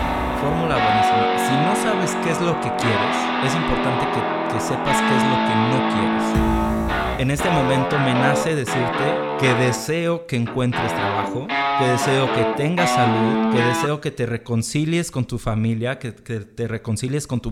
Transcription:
overdriven electric guitar
Already playing: B1 F#2 B2 F#3 D4
0.75 F#2 C#3 F#3 A#3 C#4 F#4
2.80 E2 B2 E3 G3 B3 E4
4.86 A2 E3 A3 C#4 E4 A4
6.89 B1
7.14 B1
7.39 F2
7.90 B1
8.16 D2
8.43 B1
8.67 E2
8.93 D2
9.45 A2
10.47 B1
10.73 E2
10.98 G2
11.23 G2
11.50 C#3
12.01 G2
12.27 A2
12.53 G2
12.78 B2
13.04 A2
13.56 E3

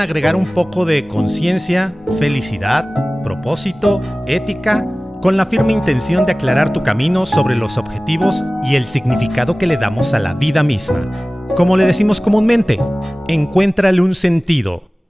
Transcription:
felt piano
Already playing: C#2 E3 G#3 C#4 C#5 E5
0.23 G#2 B4
1.16 D#3 G#3 B3
2.07 A1 A4
2.65 F#5
2.96 C#3 C#4 E5
3.84 B1 D#5
4.72 F#3 B3 C#4
5.57 C#2 C#5
6.18 D#5
6.47 E3 G#3 C#4 E5
7.32 G#2 G#5
8.21 D#3 G#3 B3 F#5
9.10 A1 E5
9.69 E5
9.99 C#3 E3 C#4 C#5
10.88 B1 B4
11.50 C#5
11.81 F#3 B3 C#4 D#5
12.78 C#2 C#5

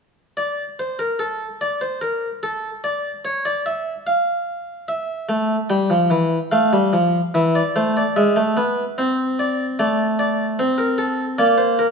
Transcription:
harpsichord
0.37 D5
0.79 C5
0.99 A#4
1.19 A4
1.61 D5
1.81 C5
2.01 A#4
2.43 A4
2.84 D5
3.25 C#5
3.45 D5
3.66 E5
4.07 F5
4.88 E5
5.29 A3
5.70 G3 G5
5.90 F3
6.10 E3
6.51 A3 F5
6.73 G3
6.93 F3
7.34 E3 E5
7.55 D5
7.76 A3 C5
7.97 D5
8.16 G#3 E5
8.36 A3
8.57 B3
8.98 C4 C5
9.39 D5
9.79 A3 D5
10.19 D5
10.59 C4 C5
10.78 A#4
10.98 A4
11.38 A#3 D5
11.58 C5
11.79 A#4

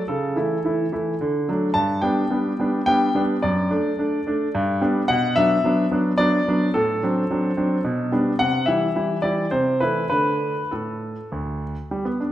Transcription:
grand piano
0.08 C#3 A4
0.36 E3 A3 E4
0.65 E3 A3 E4
0.92 E3 A3 E4
1.21 D3
1.48 F#3 A3 D4
1.74 G2 A5
2.02 G3 B3 D4 G5
2.31 G3 B3 D4
2.59 G3 B3 D4
2.86 G3 B3 D4 G5
3.15 G3 B3 D4
3.42 F#2 D5
3.71 A3 D4
3.99 A3 D4
4.27 A3 D4
4.55 G2
4.82 G3 B3 D4
5.08 B2 F#5
5.36 F#3 B3 D4 E5
5.64 F#3 B3 D4
5.91 F#3 B3 D4
6.18 F#3 B3 D4 D5
6.48 F#3 B3 D4
6.74 A2 A4
7.03 F#3 C4 D4
7.31 F#3 C4 D4
7.57 F#3 C4 D4
7.84 B2
8.12 G3 B3 D4
8.39 C3 F#5
8.66 E3 G3 E4 E5
8.95 E3 G3 E4
9.22 E3 G3 E4 D5
9.51 C3 C5
9.80 E3 A3 E4 B4
10.10 D3 A3 D4 B4
10.71 A2 A4
11.32 D2
11.91 G3
12.05 B3
12.20 D4

